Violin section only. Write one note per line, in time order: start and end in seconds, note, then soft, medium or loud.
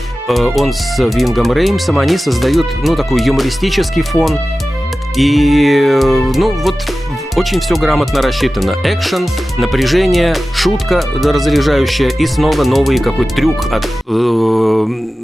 0.00 0.13 B4 medium
0.00 0.14 B5 medium
0.15 0.35 A4 medium
0.15 0.35 A5 medium
0.36 0.57 F5 medium
0.36 0.57 F6 medium
0.58 0.78 E5 medium
0.58 0.79 E6 medium
0.79 1.10 F5 loud
0.79 1.11 F6 medium
1.12 1.22 E5 medium
1.12 1.23 E6 medium
1.23 1.64 D5 medium
1.23 1.64 D6 medium
1.66 1.87 C5 medium
1.66 1.87 C6 medium
1.89 2.09 E5 medium
1.89 2.09 E6 medium
2.10 2.31 F5 medium
2.10 2.31 F6 medium
2.32 2.52 C5 medium
2.32 2.53 C6 medium
2.54 2.84 B4 loud
2.54 2.85 B5 medium
2.86 2.96 D5 medium
2.86 2.97 D6 medium
2.97 3.38 E5 medium
2.97 3.38 E6 medium
3.41 3.61 B4 medium
3.41 3.61 B5 medium
3.63 3.83 G4 medium
3.63 3.83 G5 medium
3.84 4.04 E5 medium
3.84 4.05 E6 medium
4.06 4.26 D5 medium
4.06 4.27 D6 medium
4.28 4.58 E5 loud
4.28 4.59 E6 medium
4.60 4.70 D5 medium
4.60 4.71 D6 medium
4.71 5.32 C5 medium
4.71 5.33 C6 medium
5.36 5.97 A4 medium
5.36 5.98 A5 medium
6.01 6.32 A4 loud
6.01 6.33 A5 medium
6.34 6.44 C5 medium
6.34 6.45 C6 soft
6.45 6.86 D5 medium
6.45 6.86 D6 medium
6.89 7.09 B4 medium
6.89 7.09 B5 medium
7.10 7.30 A4 medium
7.10 7.31 A5 medium
7.32 7.52 F5 medium
7.32 7.53 F6 medium
7.54 7.74 E5 medium
7.54 7.74 E6 medium
7.75 8.06 F5 loud
7.75 8.06 F6 medium
8.07 8.18 E5 medium
8.07 8.18 E6 medium
8.19 8.60 D5 medium
8.19 8.60 D6 medium
8.62 8.82 C5 medium
8.62 8.83 C6 medium
8.84 9.04 E5 medium
8.84 9.05 E6 medium
9.06 9.26 F5 medium
9.06 9.27 F6 medium
9.28 9.48 C5 medium
9.28 9.48 C6 medium
9.49 9.80 B4 loud
9.49 9.80 B5 medium
9.82 9.92 D5 medium
9.82 9.92 D6 medium
9.92 10.33 E5 medium
9.92 10.34 E6 medium
10.36 10.56 B4 medium
10.36 10.57 B5 medium
10.58 10.78 G4 medium
10.58 10.79 G5 medium
10.80 11.00 E5 medium
10.80 11.00 E6 medium
11.02 11.22 D5 medium
11.02 11.22 D6 medium
11.23 11.54 E5 loud
11.23 11.54 E6 medium
11.56 11.66 D5 medium
11.56 11.66 D6 medium
11.67 12.28 C5 medium
11.67 12.28 C6 medium
12.32 12.93 A4 medium
12.32 12.94 A5 medium
12.97 13.28 A4 loud
12.97 13.28 A5 medium
13.29 13.40 C5 medium
13.29 13.40 C6 medium
13.40 13.81 D5 medium
13.40 13.82 D6 medium
13.84 14.01 B4 medium
13.84 14.01 B5 medium